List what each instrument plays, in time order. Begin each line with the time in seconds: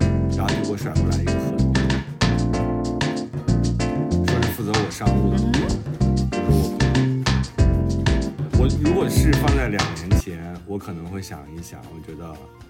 0.01 fingered electric bass F1, tine electric piano G3 A3 C4 E4, low conga, shaker
0.32 shaker
0.48 tine electric piano G3 A3 C4 E4, finger snap, cross-stick, high conga, shaker
0.64 shaker
0.81 high conga
0.95 fingered electric bass F1, tine electric piano G3 A3 C4 E4, high conga, shaker
1.12 shaker
1.27 tine electric piano G3 A3 C4 E4, shaker
1.43 high conga
1.58 fingered electric bass C2, shaker
1.75 tine electric piano G3 A3 C4 E4, finger snap, cross-stick, high conga, shaker
1.90 finger snap, cross-stick, shaker
2.07 high conga
2.22 fingered electric bass A#1, tine electric piano A3 C4 D4 F4, finger snap, cross-stick, clap, high conga, low conga, shaker
2.38 shaker
2.53 tine electric piano A3 C4 D4 F4, low conga, shaker
2.85 shaker
3.01 tine electric piano A3 C4 D4 F4, finger snap, cross-stick, high conga, shaker
3.16 shaker
3.33 high conga
3.48 fingered electric bass A#1, tine electric piano A3 C4 D4 F4, high conga, shaker
3.64 shaker
3.80 tine electric piano A3 C4 D4 F4, shaker
3.96 high conga
4.11 fingered electric bass F2, shaker
4.28 tine electric piano A3 C4 D4 F4, finger snap, cross-stick, high conga, shaker
4.42 finger snap, cross-stick, shaker
4.60 high conga
4.74 finger snap, cross-stick, clap, high conga, low conga, shaker
4.91 shaker
5.06 fingered electric bass C2, tine electric piano G3 A#3 D4 F4, low conga, shaker
5.37 shaker
5.54 tine electric piano G3 A#3 D4 F4, finger snap, cross-stick, high conga, shaker
5.69 low conga, shaker
5.86 high conga
6.00 fingered electric bass C2, tine electric piano G3 A#3 D4 F4, high conga, shaker
6.17 shaker
6.32 tine electric piano G3 A#3 D4 F4, shaker
6.48 fingered electric bass D2, high conga
6.64 shaker
6.80 fingered electric bass C2, tine electric piano G3 A#3 D4 F4, finger snap, cross-stick, high conga, shaker
6.95 fingered electric bass C3, finger snap, cross-stick, shaker
7.27 fingered electric bass C2, finger snap, cross-stick, clap, low conga, shaker
7.43 shaker
7.58 fingered electric bass F1, tine electric piano G3 A3 C4 E4, kick, low conga, shaker
7.90 shaker
8.06 tine electric piano G3 A3 C4 E4, finger snap, kick, cross-stick, high conga, shaker
8.22 shaker
8.39 high conga
8.53 fingered electric bass F1, tine electric piano G3 A3 C4 E4, kick, high conga, shaker
8.69 shaker
8.85 tine electric piano G3 A3 C4 E4, shaker
9.01 high conga
9.16 fingered electric bass C2, kick, shaker
9.33 tine electric piano G3 A3 C4 E4, finger snap, cross-stick, high conga, shaker
9.48 finger snap, kick, cross-stick, shaker
9.65 high conga
9.80 finger snap, cross-stick, clap, high conga, low conga, shaker
9.96 shaker
10.11 fingered electric bass F1, tine electric piano G3 A3 C4 E4, kick, low conga, shaker